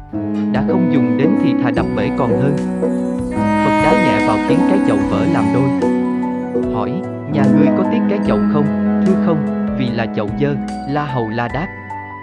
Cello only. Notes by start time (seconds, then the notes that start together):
0.13 G#3
0.69 B3
1.23 C#4
1.77 B3
2.29 F#3
3.36 D#4
4.48 C#4
5.11 C#4
5.80 B3
7.32 G#3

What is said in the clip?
Đã không dùng đến thì thà đập bể còn hơn. Phật đá nhẹ vào khiến cái chậu vỡ làm đôi. Hỏi, nhà ngươi có tiếc cái chậu không? Thưa không, vì là chậu dơ, La Hầu La đáp.